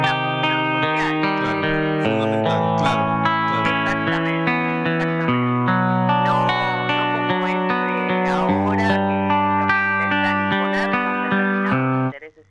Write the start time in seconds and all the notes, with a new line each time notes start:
Already playing: C3 D#3 D#4
0.04 G4
0.43 D#4
0.83 D#3
1.23 G3
1.63 D#3
2.05 A2
2.46 E3
2.86 C#4
3.25 E4
3.66 C#4
4.07 E3
4.47 B3
4.86 E3
5.28 B2
5.68 F#3
6.09 D4
6.49 F#4
6.89 D4
7.30 F#3
7.70 B3
8.10 F#3
8.49 G2
8.90 G3
9.30 D4
9.69 G4
10.11 D4
10.52 G3
10.93 B3
11.32 G3
11.72 C3